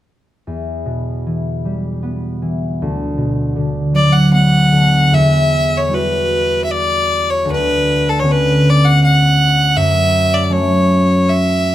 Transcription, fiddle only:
0, 0, Header, 1, 2, 480
1, 0, Start_track
1, 0, Tempo, 770218
1, 304, Time_signature, 3, 2, 24, 8
1, 2695, Tempo, 790514
1, 4135, Tempo, 760456
1, 7321, End_track
2, 0, Start_track
2, 0, Title_t, "Fiddle"
2, 0, Program_c, 0, 110
2, 2467, Note_on_c, 0, 74, 74
2, 2572, Note_on_c, 0, 78, 72
2, 2581, Note_off_c, 0, 74, 0
2, 2695, Note_off_c, 0, 78, 0
2, 2701, Note_on_c, 0, 78, 83
2, 3191, Note_on_c, 0, 76, 77
2, 3200, Note_off_c, 0, 78, 0
2, 3574, Note_on_c, 0, 73, 67
2, 3583, Note_off_c, 0, 76, 0
2, 3676, Note_on_c, 0, 71, 73
2, 3686, Note_off_c, 0, 73, 0
2, 4101, Note_off_c, 0, 71, 0
2, 4104, Note_on_c, 0, 76, 51
2, 4145, Note_on_c, 0, 74, 78
2, 4155, Note_off_c, 0, 76, 0
2, 4516, Note_on_c, 0, 73, 69
2, 4526, Note_off_c, 0, 74, 0
2, 4629, Note_off_c, 0, 73, 0
2, 4653, Note_on_c, 0, 71, 83
2, 5013, Note_on_c, 0, 69, 71
2, 5022, Note_off_c, 0, 71, 0
2, 5080, Note_on_c, 0, 73, 66
2, 5089, Note_off_c, 0, 69, 0
2, 5156, Note_on_c, 0, 71, 81
2, 5165, Note_off_c, 0, 73, 0
2, 5398, Note_on_c, 0, 74, 82
2, 5408, Note_off_c, 0, 71, 0
2, 5493, Note_on_c, 0, 78, 81
2, 5503, Note_off_c, 0, 74, 0
2, 5601, Note_off_c, 0, 78, 0
2, 5613, Note_on_c, 0, 78, 87
2, 6075, Note_on_c, 0, 76, 94
2, 6085, Note_off_c, 0, 78, 0
2, 6435, Note_on_c, 0, 74, 77
2, 6444, Note_off_c, 0, 76, 0
2, 6493, Note_off_c, 0, 74, 0
2, 6493, Note_on_c, 0, 74, 57
2, 6549, Note_on_c, 0, 73, 78
2, 6559, Note_off_c, 0, 74, 0
2, 7034, Note_on_c, 0, 76, 82
2, 7043, Note_off_c, 0, 73, 0
2, 7321, Note_off_c, 0, 76, 0
2, 7321, End_track
0, 0, End_of_file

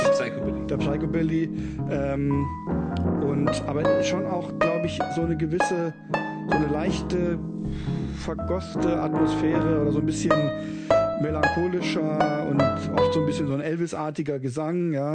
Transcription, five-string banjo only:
0, 0, Header, 1, 2, 480
1, 0, Start_track
1, 0, Key_signature, 4, "minor"
1, 0, Tempo, 759494
1, 257, Time_signature, 4, 2, 24, 8
1, 8537, End_track
2, 0, Start_track
2, 0, Title_t, "Five-string banjo"
2, 0, Program_c, 0, 105
2, 31, Note_on_c, 0, 73, 71
2, 1919, Note_off_c, 0, 73, 0
2, 2195, Note_on_c, 0, 75, 79
2, 2257, Note_off_c, 0, 75, 0
2, 2431, Note_on_c, 0, 73, 82
2, 2915, Note_on_c, 0, 75, 83
2, 2919, Note_off_c, 0, 73, 0
2, 3153, Note_off_c, 0, 75, 0
2, 3162, Note_on_c, 0, 78, 84
2, 3504, Note_off_c, 0, 78, 0
2, 3540, Note_on_c, 0, 80, 95
2, 3877, Note_off_c, 0, 80, 0
2, 3880, Note_on_c, 0, 81, 99
2, 4093, Note_off_c, 0, 81, 0
2, 4118, Note_on_c, 0, 80, 85
2, 5763, Note_off_c, 0, 80, 0
2, 6513, Note_on_c, 0, 75, 94
2, 6889, Note_off_c, 0, 75, 0
2, 6892, Note_on_c, 0, 76, 106
2, 7225, Note_on_c, 0, 80, 122
2, 7235, Note_off_c, 0, 76, 0
2, 7710, Note_off_c, 0, 80, 0
2, 7713, Note_on_c, 0, 78, 99
2, 7929, Note_off_c, 0, 78, 0
2, 7960, Note_on_c, 0, 76, 104
2, 8172, Note_off_c, 0, 76, 0
2, 8200, Note_on_c, 0, 71, 85
2, 8537, Note_off_c, 0, 71, 0
2, 8537, End_track
0, 0, End_of_file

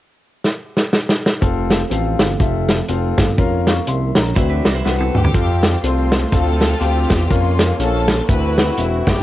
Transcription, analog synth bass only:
0, 0, Header, 1, 2, 480
1, 0, Start_track
1, 0, Key_signature, -1, "major"
1, 0, Tempo, 490196
1, 1391, Time_signature, 4, 2, 24, 8
1, 9034, End_track
2, 0, Start_track
2, 0, Title_t, "Analog synth bass"
2, 0, Program_c, 0, 38
2, 1391, Note_on_c, 0, 29, 100
2, 1799, Note_off_c, 0, 29, 0
2, 1865, Note_on_c, 0, 33, 95
2, 2108, Note_off_c, 0, 33, 0
2, 2145, Note_on_c, 0, 31, 80
2, 2317, Note_off_c, 0, 31, 0
2, 2349, Note_on_c, 0, 29, 94
2, 2758, Note_off_c, 0, 29, 0
2, 2828, Note_on_c, 0, 29, 90
2, 3069, Note_off_c, 0, 29, 0
2, 3117, Note_on_c, 0, 31, 83
2, 3313, Note_on_c, 0, 29, 93
2, 3328, Note_off_c, 0, 31, 0
2, 3720, Note_off_c, 0, 29, 0
2, 3794, Note_on_c, 0, 36, 91
2, 4033, Note_off_c, 0, 36, 0
2, 4077, Note_on_c, 0, 34, 87
2, 4243, Note_off_c, 0, 34, 0
2, 4275, Note_on_c, 0, 38, 106
2, 4513, Note_off_c, 0, 38, 0
2, 4553, Note_on_c, 0, 36, 89
2, 4722, Note_off_c, 0, 36, 0
2, 4754, Note_on_c, 0, 36, 86
2, 4993, Note_off_c, 0, 36, 0
2, 5040, Note_on_c, 0, 38, 72
2, 5205, Note_off_c, 0, 38, 0
2, 5234, Note_on_c, 0, 41, 97
2, 5641, Note_off_c, 0, 41, 0
2, 5712, Note_on_c, 0, 36, 92
2, 6120, Note_off_c, 0, 36, 0
2, 6189, Note_on_c, 0, 38, 105
2, 6599, Note_off_c, 0, 38, 0
2, 6666, Note_on_c, 0, 38, 92
2, 6909, Note_off_c, 0, 38, 0
2, 6958, Note_on_c, 0, 40, 96
2, 7125, Note_off_c, 0, 40, 0
2, 7156, Note_on_c, 0, 41, 102
2, 7563, Note_off_c, 0, 41, 0
2, 7628, Note_on_c, 0, 34, 101
2, 8039, Note_off_c, 0, 34, 0
2, 8119, Note_on_c, 0, 38, 101
2, 8525, Note_off_c, 0, 38, 0
2, 8595, Note_on_c, 0, 28, 92
2, 8834, Note_off_c, 0, 28, 0
2, 8884, Note_on_c, 0, 30, 81
2, 9034, Note_off_c, 0, 30, 0
2, 9034, End_track
0, 0, End_of_file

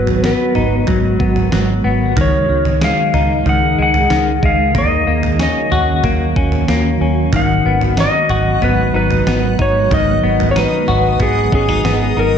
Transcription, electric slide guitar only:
0, 0, Header, 1, 2, 480
1, 0, Start_track
1, 0, Tempo, 645161
1, 1613, Time_signature, 4, 2, 24, 8
1, 9204, End_track
2, 0, Start_track
2, 0, Title_t, "Electric slide guitar"
2, 0, Program_c, 0, 29
2, 0, Note_on_c, 0, 71, 75
2, 180, Note_off_c, 0, 71, 0
2, 189, Note_on_c, 0, 71, 69
2, 631, Note_off_c, 0, 71, 0
2, 1644, Note_on_c, 0, 73, 80
2, 2079, Note_off_c, 0, 73, 0
2, 2116, Note_on_c, 0, 77, 82
2, 2595, Note_off_c, 0, 77, 0
2, 2598, Note_on_c, 0, 78, 90
2, 2809, Note_off_c, 0, 78, 0
2, 2846, Note_on_c, 0, 78, 83
2, 3311, Note_off_c, 0, 78, 0
2, 3314, Note_on_c, 0, 77, 79
2, 3551, Note_off_c, 0, 77, 0
2, 3559, Note_on_c, 0, 75, 79
2, 4029, Note_off_c, 0, 75, 0
2, 4038, Note_on_c, 0, 75, 62
2, 4476, Note_off_c, 0, 75, 0
2, 5476, Note_on_c, 0, 78, 86
2, 5954, Note_on_c, 0, 75, 83
2, 5959, Note_off_c, 0, 78, 0
2, 6430, Note_on_c, 0, 71, 81
2, 6438, Note_off_c, 0, 75, 0
2, 6659, Note_off_c, 0, 71, 0
2, 6668, Note_on_c, 0, 71, 81
2, 7155, Note_off_c, 0, 71, 0
2, 7155, Note_on_c, 0, 73, 81
2, 7391, Note_off_c, 0, 73, 0
2, 7394, Note_on_c, 0, 75, 80
2, 7818, Note_off_c, 0, 75, 0
2, 7821, Note_on_c, 0, 73, 59
2, 7863, Note_off_c, 0, 73, 0
2, 7876, Note_on_c, 0, 71, 81
2, 8350, Note_on_c, 0, 68, 74
2, 8359, Note_off_c, 0, 71, 0
2, 8584, Note_off_c, 0, 68, 0
2, 8593, Note_on_c, 0, 68, 76
2, 9072, Note_on_c, 0, 70, 73
2, 9077, Note_off_c, 0, 68, 0
2, 9204, Note_off_c, 0, 70, 0
2, 9204, End_track
0, 0, End_of_file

